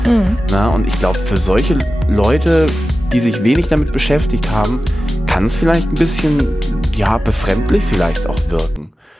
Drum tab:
HH |x-x-xxxx|x-xoxx--|x-x-xxxx|x-xoxxxx|
SD |----o---|----o---|----o---|----o---|
BD |oo----o-|oo---o--|oo----o-|o----o-o|

HH |x-x-xxxx|
SD |----o---|
BD |oo----o-|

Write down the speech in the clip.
Mhm. Na, und ich glaube, für solche Leute, die sich wenig damit beschäftigt haben, kann es vielleicht ein bisschen, ja, befremdlich vielleicht auch wirken.